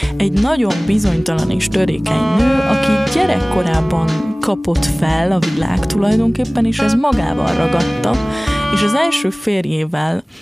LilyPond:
<<
  \new Staff \with { instrumentName = "Vibraphone" } { \time 7/8 \key d \major \tempo 4 = 89 d'8 cis'8 d'8 fis'4 d'4 | cis'8 cis'8 d'8 fis'4 d'4 | d'8 cis'8 d'8 fis'4 cis'4 | d'8 cis'8 d'8 e'4 d'4 | }
  \new Staff \with { instrumentName = "Tenor saxophone" } { \time 7/8 \key d \major r2. a8 | cis'4 b4 a4 r8 | r2. cis'8 | b4. a8 d'4 r8 | }
  \new Staff \with { instrumentName = "Tine electric piano" } { \clef bass \time 7/8 \key d \major r4 <e fis a cis'>8 r8 <e fis a e'>4. | <e fis a cis'>8 r4 <e fis a cis'>8 r4. | <e fis a cis'>4. <e fis a cis'>8 r4. | r4 <d g b d'>8 r8 <d g b d'>8 r4 | }
  \new Staff \with { instrumentName = "Fingered electric bass" } { \clef bass \time 7/8 \key d \major d8 r8. a,,16 d,16 r16 a,,8 d,16 a,,8 r16 | d,4~ d,16 fis,16 a,,16 r16 d,8 r4 | d8 r8. a,,16 d,16 r16 a,,8 d,16 a,,8 r16 | d,4~ d,16 b,16 d,16 r16 d,8 r4 | }
  \new DrumStaff \with { instrumentName = "Drums" } \drummode { \time 7/8 <hh bd>8 <hh bd sn>8 <hh sn>8 <hh bd sn>8 hh8 hh8 hh8 | <hh bd>8 hh8 <hh sn>8 <hh bd>8 <hh bd>8 <hh sn>8 hh8 | <hh bd>8 <hh bd>8 <hh sn>8 <hh bd>8 hh8 hh8 hh8 | <hh bd>8 <hh sn>8 <hh sn>8 <hh bd sn>8 <hh bd>8 hh8 hh8 | }
>>